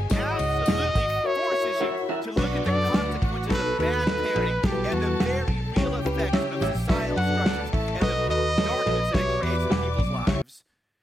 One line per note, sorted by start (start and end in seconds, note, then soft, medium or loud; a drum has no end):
0.10 0.32 G#1 loud
0.10 0.92 G#2 medium
0.10 0.84 E4 medium
0.10 1.22 F#4 medium
0.10 0.84 G#4 medium
0.10 0.84 C#5 medium
0.10 0.85 D#5 medium
0.10 1.28 D#5 loud
0.10 1.22 F#5 medium
0.10 kick loud
0.10 snare loud
0.10 ride medium
0.10 tambourine medium
0.39 0.61 C#2 loud
0.39 ride medium
0.39 tambourine medium
0.66 0.89 E1 medium
0.66 0.80 E4 medium
0.66 0.80 G#4 medium
0.66 0.80 D#5 medium
0.66 snare loud
0.66 ride medium
0.66 tambourine loud
0.95 1.17 G#1 medium
0.95 kick medium
0.95 ride medium
0.95 tambourine medium
1.10 ride medium
1.24 2.35 E4 medium
1.24 1.47 F#4 medium
1.24 1.47 A#4 medium
1.24 1.47 C#5 medium
1.24 2.10 C#5 loud
1.24 2.35 E5 medium
1.24 1.47 E5 medium
1.51 1.70 F#4 medium
1.51 1.71 A#4 medium
1.51 1.71 C#5 medium
1.51 1.71 E5 medium
1.79 2.16 F#4 medium
1.79 1.93 F#4 medium
1.79 2.17 A#4 medium
1.79 1.93 A#4 medium
1.79 2.17 C#5 medium
1.79 1.93 E5 loud
1.79 2.17 F#5 medium
2.09 2.18 F#4 medium
2.09 2.19 A#4 medium
2.09 2.19 E5 medium
2.36 2.59 B1 loud
2.36 3.18 B2 medium
2.36 2.60 B3 loud
2.36 3.10 D4 medium
2.36 2.60 D4 loud
2.36 3.10 F#4 medium
2.36 2.60 F#4 loud
2.36 3.48 F#4 medium
2.36 3.10 B4 medium
2.36 2.44 C#5 medium
2.36 3.49 F#5 loud
2.36 kick loud
2.36 snare loud
2.36 crash loud
2.43 3.14 D5 loud
2.65 2.87 F#2 medium
2.65 2.88 D4 medium
2.65 2.88 F#4 medium
2.65 2.88 A4 loud
2.65 3.19 D5 loud
2.65 ride medium
2.94 3.15 D2 loud
2.94 3.17 A3 medium
2.94 3.17 C#4 medium
2.94 3.17 E4 medium
2.94 3.06 F#4 medium
2.94 3.06 B4 medium
2.94 3.06 D5 medium
2.94 snare loud
2.94 ride medium
3.22 3.50 A1 medium
3.22 3.45 B3 medium
3.22 3.45 D4 medium
3.22 3.45 F#4 loud
3.22 kick medium
3.22 ride medium
3.49 3.72 B1 loud
3.49 4.31 B2 medium
3.49 3.72 D#4 medium
3.49 4.03 D#4 loud
3.49 3.73 F#4 medium
3.49 4.03 F#4 loud
3.49 4.03 A4 loud
3.49 3.73 A4 medium
3.49 4.61 B4 medium
3.49 3.73 B4 medium
3.49 4.61 B5 medium
3.49 kick medium
3.49 snare loud
3.49 ride medium
3.54 3.78 B4 loud
3.78 4.21 D#2 medium
3.78 3.97 D#4 medium
3.78 3.97 F#4 medium
3.78 3.97 A4 medium
3.78 3.98 B4 medium
3.78 4.67 B4 loud
3.78 ride medium
3.93 ride soft
4.07 4.43 D#4 medium
4.07 4.19 F#4 medium
4.07 4.44 F#4 medium
4.07 4.19 A4 medium
4.07 4.44 A4 medium
4.07 4.44 B4 medium
4.07 4.19 D#5 medium
4.07 snare loud
4.07 ride medium
4.35 4.57 A#1 loud
4.35 4.44 F#4 medium
4.35 4.45 A4 medium
4.35 4.45 D#5 medium
4.35 ride medium
4.63 4.85 B1 loud
4.63 5.45 B2 medium
4.63 5.37 G3 medium
4.63 5.37 E4 medium
4.63 5.37 F#4 medium
4.63 4.94 G4 medium
4.63 5.75 A4 medium
4.63 4.71 A#4 medium
4.63 5.75 A5 medium
4.63 kick loud
4.63 snare loud
4.63 ride medium
4.72 5.41 B4 medium
4.92 5.13 E2 medium
4.92 5.49 F#4 medium
4.92 ride medium
5.20 5.42 E1 medium
5.20 5.32 G4 medium
5.20 5.32 B4 medium
5.20 5.32 F#5 loud
5.20 snare loud
5.20 ride medium
5.47 5.69 B1 medium
5.47 kick medium
5.47 ride medium
5.76 5.98 C#2 loud
5.76 6.57 C#3 medium
5.76 5.99 C#4 loud
5.76 5.99 E4 medium
5.76 6.87 G4 medium
5.76 5.99 G4 medium
5.76 6.00 C#5 loud
5.76 6.87 G5 loud
5.76 kick loud
5.76 snare loud
5.76 ride medium
6.05 6.37 C#2 medium
6.05 6.23 C#4 medium
6.05 6.23 E4 medium
6.05 6.23 G4 medium
6.05 6.24 B4 loud
6.05 ride medium
6.19 ride soft
6.32 6.69 C#4 medium
6.32 6.69 E4 medium
6.32 6.45 G4 medium
6.32 6.70 G4 medium
6.32 6.45 C#5 loud
6.32 6.70 C#5 loud
6.32 6.45 E5 loud
6.32 snare loud
6.32 ride medium
6.61 6.71 A1 medium
6.61 6.70 G4 medium
6.61 6.71 C#5 medium
6.61 6.71 E5 medium
6.61 snare soft
6.61 ride medium
6.75 6.86 A#1 medium
6.88 7.70 B2 medium
6.88 7.11 A3 loud
6.88 7.11 C#4 loud
6.88 7.62 D4 medium
6.88 7.11 E4 loud
6.88 7.62 F#4 medium
6.88 8.00 A4 medium
6.88 7.63 B4 medium
6.88 7.63 D5 medium
6.88 8.00 A5 medium
6.88 kick loud
6.88 snare loud
6.88 ride medium
7.16 7.44 F#2 loud
7.16 7.40 B3 medium
7.16 7.40 D4 medium
7.16 7.40 F#4 loud
7.16 7.70 F#5 loud
7.16 ride medium
7.44 7.66 D2 medium
7.44 7.68 F#3 medium
7.44 7.68 B3 medium
7.44 7.68 D4 loud
7.44 7.58 F#4 medium
7.44 7.58 B4 medium
7.44 7.58 D5 medium
7.44 snare loud
7.44 ride medium
7.72 7.95 A1 loud
7.72 7.96 A3 medium
7.72 7.95 C#4 medium
7.72 7.96 E4 loud
7.72 kick medium
7.72 ride medium
7.88 ride soft
8.01 8.29 B1 loud
8.01 8.83 B2 medium
8.01 8.54 B3 loud
8.01 8.54 D#4 loud
8.01 8.54 F#4 loud
8.01 8.24 F#4 medium
8.01 8.25 A4 medium
8.01 9.12 B4 medium
8.01 8.25 B4 medium
8.01 8.29 D#5 loud
8.01 8.25 D#5 medium
8.01 9.12 B5 loud
8.01 kick medium
8.01 snare loud
8.01 ride medium
8.29 8.72 D#2 loud
8.29 8.48 F#4 medium
8.29 8.48 A4 medium
8.29 8.48 B4 medium
8.29 9.15 D#5 loud
8.29 8.49 D#5 medium
8.29 ride medium
8.58 8.70 F#4 medium
8.58 8.95 F#4 medium
8.58 8.70 A4 medium
8.58 8.95 A4 medium
8.58 8.95 B4 medium
8.58 8.96 C#5 medium
8.58 8.70 D#5 medium
8.58 snare loud
8.58 ride medium
8.86 9.08 A#1 medium
8.86 8.95 F#4 medium
8.86 8.96 A4 medium
8.86 8.96 D#5 medium
8.86 snare soft
8.86 ride medium
9.13 9.36 B1 loud
9.13 9.95 B2 medium
9.13 9.87 F#4 medium
9.13 9.87 G4 medium
9.13 9.87 B4 medium
9.13 9.44 C#5 loud
9.13 10.25 D5 medium
9.13 9.88 E5 medium
9.13 10.25 D6 loud
9.13 kick loud
9.13 snare loud
9.13 ride medium
9.42 9.64 E2 medium
9.42 9.99 B4 medium
9.42 ride medium
9.70 10.00 E1 loud
9.70 9.82 G4 medium
9.70 9.83 B4 medium
9.70 9.83 F#5 medium
9.70 snare loud
9.70 ride medium
9.99 10.20 B1 medium
9.99 kick medium
9.99 ride medium
10.27 10.42 C#2 loud
10.27 10.42 C#3 medium
10.27 10.42 E4 medium
10.27 10.42 G4 medium
10.27 10.42 C#5 medium
10.27 10.42 E5 loud
10.27 10.42 C#6 medium
10.27 kick medium
10.27 snare loud
10.27 ride medium